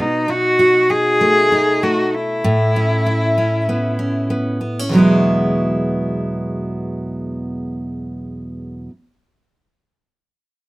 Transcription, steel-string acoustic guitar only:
Already playing: B2 B3
0.28 D#4
0.59 F#4
0.90 D#4
1.21 A3
1.52 D#4
1.83 A3
2.44 A2
2.76 C#4
3.06 E4
3.38 C#4
3.69 B3
3.99 C#4
4.30 B3
4.61 B3
4.79 C#4
4.89 E2 B2 F#3
4.95 G#3 B3 E4

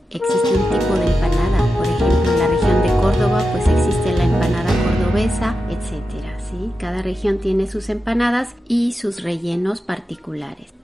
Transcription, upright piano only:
0.70 A#3 B3 D#4 F#4
2.00 A#3 C#4 E4 G4
2.62 A#3 B3 D#4 F#4
3.66 A#3 B3 D#4 F#4
4.32 A#3 B3 D#4 F#4
4.68 G#2 G#3 A#3 B3 F#4

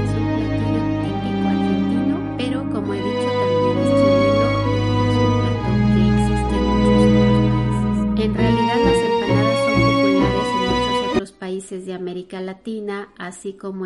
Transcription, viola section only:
0.07 C#4 D#4
1.03 C#4 D#4
2.87 B3 D#4
4.67 B3 D#4
5.13 A#3
5.59 G#3 D#4
6.52 G#3 D#4
8.36 F#3 E4
8.82 F#3 E4
9.28 F#3 E4
9.75 F#3 E4
10.20 F#3 D#4
10.68 F#3 D#4
11.15 A#3 F#4

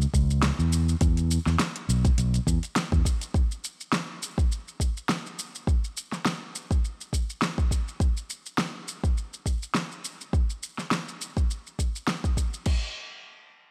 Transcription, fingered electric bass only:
0.14 C#2
0.59 E2
1.01 E2
1.46 E2
1.89 B1
2.18 B1
2.47 E2
2.92 E2

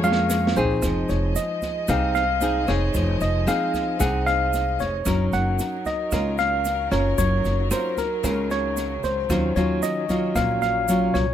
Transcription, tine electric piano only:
0.04 F5
0.57 C5
1.09 C#5
1.36 D#5
1.90 F5
2.15 F5
2.68 C#5
3.22 D#5
3.48 F5
4.00 F#5
4.27 F5
4.80 C#5
5.33 F#5
5.86 D#5
6.39 F5
6.92 C#5
7.18 C#5
7.71 C5
7.98 A#4
8.51 C#5
9.04 C5
9.56 C#5
9.83 D#5
10.36 F5
10.62 F5
11.14 C#5

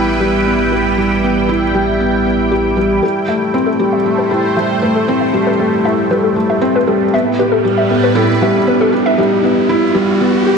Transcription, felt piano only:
Already playing: G3 B3 E4 G4
0.20 G3
0.46 B3
0.72 G4
0.98 G3
1.24 B3
1.49 E4
1.75 G3
2.00 B3
2.26 B3
2.52 G4
2.77 G3
3.03 G3
3.28 A3
3.54 C4
3.80 G3
4.06 A3
4.31 E4
4.57 G3
4.83 A3
5.08 C4
5.34 G3
5.59 A3
5.85 E4
6.10 G3
6.36 A3
6.61 C4
6.87 G3
7.14 B3
7.39 G4
7.65 G3
7.90 B3
8.15 E4
8.41 G3
8.67 B3
8.92 G4
9.18 G3
9.44 B3
9.69 E4
9.95 G3
10.21 B3
10.47 G4

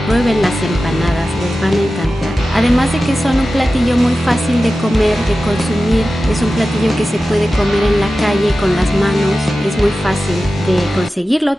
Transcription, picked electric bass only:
0.11 G1
0.75 G1
1.08 E1
2.04 G1
2.37 E1
2.69 E1
3.34 E1
3.66 E1
4.95 E1
5.27 E1
5.92 E1
6.24 D2
7.20 E1
7.53 D2
7.86 D2
8.50 D2
8.81 D2
9.79 G1
10.45 G1

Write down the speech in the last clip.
Prueben las empanadas, les van a encantar. Además de que son un platillo muy fácil de comer, de consumir, es un platillo que se puede comer en la calle con las manos, es muy fácil de conseguirlo